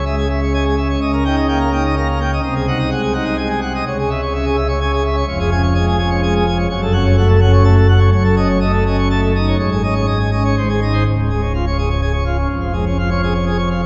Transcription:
pipe organ
Already playing: C#2 C#3
0.05 G#3 E5
0.18 G#4
0.30 E5
0.43 C#5
0.54 G#3 G#5
0.66 G#4
0.78 E5
0.90 C#5
1.01 C#2 C#3 D#5
1.13 A#4
1.25 D#4 G5
1.36 D#5
1.48 A#3 G5
1.61 A#4
1.72 D#4 G5
1.85 D#5
1.97 A#3 A#5
2.10 A#4
2.21 G5
2.33 D#5
2.43 C2 C3 D#5
2.56 G#4
2.68 D#4 F#5
2.79 D#5
2.91 G#3 F#5
3.02 G#4
3.13 D#4 F#5
3.26 D#5
3.37 G#3 G#5
3.49 G#4
3.62 F#5
3.74 D#5
3.87 C#2 C#3 C#5
3.99 G#4
4.10 E5
4.22 C#5
4.34 C#4 E5
4.46 G#4
4.56 E5
4.68 C#5
4.81 C#4 G#5
4.93 G#4
5.05 E5
5.16 C#5
5.28 F1 F2 C#5
5.39 G#4
5.51 C#4 G#5
5.63 C#5
5.74 G#3 G#5
5.88 G#4
5.99 C#4 G#5
6.10 C#5
6.23 G#3 G#5
6.35 G#4
6.47 G#5
6.59 C#5
6.70 F#1 F#2 C#5
6.82 A4
6.93 C#4 F#5
7.05 C#5
7.17 A3 F#5
7.29 A4
7.41 C#4 F#5
7.53 C#5
7.64 A3 A5
7.76 A4
7.88 F#5
7.99 C#5
8.12 F#1 F#2 C#5
8.24 A4
8.36 C#4 D#5
8.48 C#5
8.61 A3 D#5
8.73 A4
8.86 C#4 D#5
8.98 C#5
9.10 A3 A5
9.23 A4
9.35 D#4 D#5
9.47 C#5
9.59 G#1 G#2 C#5
9.71 G#4
9.83 C#4 D#5
9.95 C#5
10.07 G#3 D#5
10.19 G#4
10.32 C#4 D#5
10.45 C#5
10.57 G#1 G#2 C5
10.69 G#4
10.82 D#4 D#5
10.93 C5
11.05 C#1 C#2
11.18 G#2
11.30 G#3
11.41 C#4
11.54 F4
11.67 C#5
11.78 G#4
11.90 C#5
12.01 G#4
12.13 C#5
12.25 F4
12.37 C#4
12.49 F1 F2
12.61 F3
12.73 G#3
12.86 C#4
12.99 F4
13.10 C#5
13.23 G#4
13.34 C#5
13.46 G#4
13.58 C#5
13.70 F4
13.82 C#4

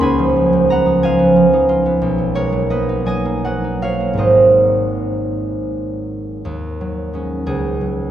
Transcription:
harp
Already playing: C#4 D#4 C#5 D#5 C6 C#6 D#6
0.01 C#2 G#5 B5
0.19 F3
0.36 F#3
0.53 F3
0.70 B3 F#5 A#5
0.86 D#4
1.03 F3 F5 G#5
1.19 B3
1.36 F3
1.53 D#4
1.69 F4
1.86 B3
2.02 B1
2.18 F#3
2.35 G#3 A#4 C#5
2.52 F#3
2.70 A#3 B4 D#5
2.89 D#4
3.06 F#3 D#5 G#5
3.25 A#3
3.45 F#3 D#5 F#5
3.64 D#4
3.82 F#4 C#5 F5
4.00 A#3
4.13 G#2 F#3 A#3 C4
4.17 G#1 C5 D#5
6.45 D#2
6.81 F#3
7.13 G#3 C#4
7.46 C#2 G#4
7.81 F#3

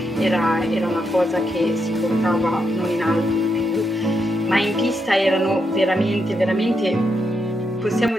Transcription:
nylon-string guitar
Already playing: E2 B2 E3 A3 D4 E4
0.16 E2 B2 E3 A3 D4 E4
0.64 E3 A3 D4 E4
0.88 E3 A3 D4 E4
1.36 E3 A3 D4 E4
1.60 E3 A3 D4 E4
2.09 E2 B2 E3 A3 D4 E4
2.57 E3 A3 D4 E4
2.81 E3 A3 D4 E4
3.05 A2 E3 G#3 C#4 E4
4.02 A2 E3 G#3 C#4 E4
4.51 E3 G#3 C#4 E4
4.74 G#3 C#4 E4
5.23 G#3 C#4 E4
5.47 E3 G#3 C#4 E4
5.72 G#3 C#4 E4
5.96 A2 E3 G#3 C#4 E4
6.44 F#3 A3 D4 F#4
6.69 A3 D4 F#4
6.93 B2 F#3 A3 D4 F#4
7.90 B2 F#3 A3 D4 F#4

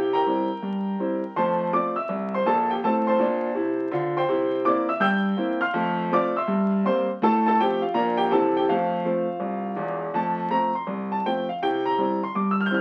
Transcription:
grand piano
Already playing: C3 E4 G4 G5
0.13 A#4 G5 A#5
0.27 G3 C4 E4
0.63 G2
0.99 G3 C4 E4
1.36 F2 A3 C5 A5 C6
1.73 A3 C4 F4 D5 D6
1.96 E5 E6
2.09 C2
2.34 C5 C6
2.46 A#1 A#2 A4 A5
2.71 G4 G5
2.84 A2 C4 A4 A5
3.07 C5 A5 C6
3.19 A#2 D4
3.54 C3 E4
3.91 D3 F4
4.17 C5 G5 C6
4.28 C3 E4
4.65 A#3 C4 E4 D5 D6
4.89 E5 E6
5.00 G2 G5 E6 G6
5.37 A#3 C4 E4
5.61 F5 C6 F6
5.74 F2 A3
6.12 A3 C4 F4 D5 D6
6.37 E5 C6 E6
6.48 G2
6.84 G3 A#3 C4 C5 C6
7.22 A2 A4 A5
7.47 A4 A5
7.60 F3 A3 C4 G4 G5
7.82 F4 F5
7.94 A#2 F3 D4 F4 A#4 A#5
8.17 G4 G5
8.31 C3 E3 C4 E4 A4 A5
8.57 G4 G5
8.69 F2 A3 F4 C5 F5
9.05 F3 A3 C4
9.40 C2
9.76 E1 E2
10.14 F2 A3 A5
10.49 F3 A3 C4 A#5
10.75 C6
10.87 C2
11.12 A5
11.26 F3 A3 C4 G5
11.49 F5
11.62 C3 E4 G5
11.86 A#5
11.98 G3 C4 E4
12.23 C6
12.35 G2 D6
12.51 E6
12.60 F6
12.66 G6
12.71 G3 C4 E4 F6

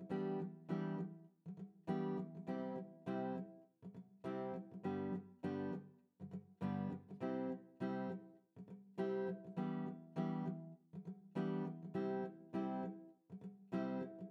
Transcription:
steel-string acoustic guitar
0.00 G3
0.09 E3 G3 B3 D4 G4
0.40 E3 G3
0.69 E3 G3 B3 D4 G4
0.98 E3 G3
1.46 E3 G3
1.57 E3 G3
1.87 E3 G3 B3 D4 G4
2.17 E3 G3
2.35 E3 G3
2.47 C3 G3 C4 E4 G4
2.76 C3 G3
3.06 C3 G3 C4 E4 G4
3.36 C3 G3
3.82 C3 G3
3.94 C3 G3
4.24 C3 G3 C4 E4 G4
4.54 C3 G3
4.71 C3 G3
4.83 G2 D3 G3 B3 D4 G4
5.13 G2 D3 G3
5.43 G2 D3 G3 B3 D4 G4
5.72 G2 D3 G3
6.20 G2 D3 G3
6.31 G2 D3 G3
6.61 G2 D3 G3 B3 D4 G4
6.90 G2 D3 G3
7.09 G2 D3 G3
7.20 C3 G3 C4 E4 G4
7.50 C3 G3
7.80 C3 G3 C4 E4 G4
8.09 C3 G3
8.56 C3 G3
8.68 C3 G3
8.98 C3 G3 C4 E4 G4
9.27 C3 G3
9.44 C3 G3
9.56 E3 G3 B3 D4 G4
9.86 E3 G3
10.16 E3 G3 B3 D4 G4
10.45 E3 G3
10.93 E3 G3
11.05 E3 G3
11.35 E3 G3 B3 D4 G4
11.65 E3 G3
11.83 E3 G3
11.94 C3 G3 C4 E4 G4
12.23 C3 G3
12.53 C3 G3 C4 E4 G4
12.83 C3 G3
13.30 C3 G3
13.41 C3 G3
13.72 C3 G3 C4 E4 G4
14.00 C3 G3
14.19 C3 G3

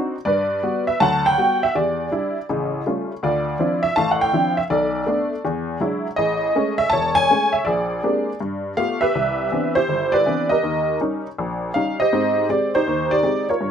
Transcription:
honky-tonk piano
Already playing: C4 D4 D#4 F#4
0.25 G2 B4 D5
0.63 G3 B3 F#4
0.87 E5
1.00 D2 F#3 F#5 A5
1.26 G5
1.38 G3 B3 F#4
1.63 E5
1.75 E2 G4 D5
2.11 G3 D4 E4
2.49 A1 C#3
2.86 G3 A3 C#4 F4
3.23 D2 F4 D5
3.59 F3 C4 D4 E4
3.83 E5
3.96 A1 A2 F5 A5
4.11 F#5
4.21 G5
4.33 F3 C4 D4 E4
4.57 E5
4.70 B1 A4 D5
5.07 A3 B3 D4
5.45 E2
5.81 F#3 G#3 D4 E4
6.16 A1 G#4 D#5
6.55 G#3 A3 C#4
6.78 E5
6.90 E1 C#5 A5
7.15 G#5
7.30 G#3 A3 C#4
7.53 E5
7.65 A#1 G#4 D5
8.04 G#3 A#3 C4 D4 G4
8.41 G2
8.77 A3 B3 F4 G4 F5
9.01 G4 B4 E5
9.15 C2
9.51 E3 B3 C4 D4
9.75 E4 G4 C5
9.89 G1
10.12 G4 B4 D5
10.26 E3 B3 C4 D4
10.49 G4 A#4 D#5
10.63 D#2
11.00 G3 C#4 D#4
11.38 A#1
11.74 G3 C#4 D#4 F5
12.00 G4 C5 D#5
12.13 G#2 C4
12.49 G#3 C4 G4 D5
12.75 D#4 G4 C5
12.87 D#2
13.11 G4 D5
13.23 G#3 C4 G4
13.49 F4 A#4 C#5
13.61 G2

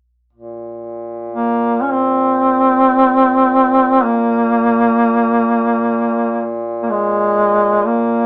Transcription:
duduk
0.33 A#2
1.32 A#3
1.83 C#4
1.92 C4
4.03 A#3
6.82 A#3
6.90 G#3
7.86 A#3

